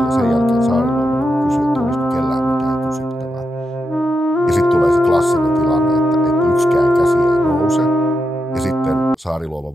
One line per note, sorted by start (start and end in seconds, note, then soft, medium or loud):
0.00 4.17 C3 soft
0.00 0.24 C4 medium
0.22 0.74 A#3 medium
0.73 1.25 C4 medium
1.24 1.73 D4 medium
1.75 1.81 C4 medium
1.80 1.90 A#3 medium
1.88 3.29 C4 medium
3.84 4.37 D#4 medium
4.34 9.14 C3 soft
4.34 5.39 F4 medium
5.38 6.41 D#4 medium
6.39 7.45 F4 medium
7.43 7.52 D#4 medium
7.51 7.60 D4 medium
7.58 8.21 D#4 medium
8.47 9.14 C4 medium